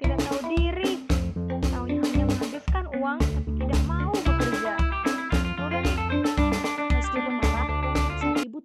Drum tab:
SD |-oo---o-o---o--o|-oo-----o---o--o|-oo---o-o---o--o|ooo-----o---o--o|
BD |o---o---o---o---|o---o---o---o---|o---o---o---o---|o---o---o---o---|